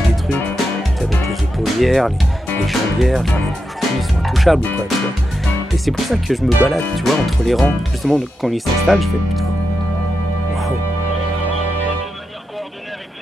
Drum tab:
CC |----------------|----------------|----------------|----------------|
HH |x-xxx-xxx-x-x-x-|x-xxx-xxx-x-x-x-|x-xxx-xxx-x-x-x-|x-oxx-oxx-o-----|
CP |----x-------x---|----x-------x---|----x-------x---|----x-----------|
SD |----o-------o---|----o-------o---|----o-------o---|----o-----------|
BD |o-----o-o-o-----|o-----o-o-----o-|o-----o-o-o-----|o-----o-o-o-----|

CC |x---------------|----------------|
HH |----------------|----------------|
CP |----------------|----------------|
SD |o---------------|----------------|
BD |----------------|----------------|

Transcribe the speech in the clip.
des trucs, avec les épaulières, les, jambières. Enfin, aujourd'hui, ils sont intouchables, quoi, tu vois. Et c'est pour ça que je me balade, tu vois, entre les rangs. Justement, quand ils s'installent, je fais, putain, waouh.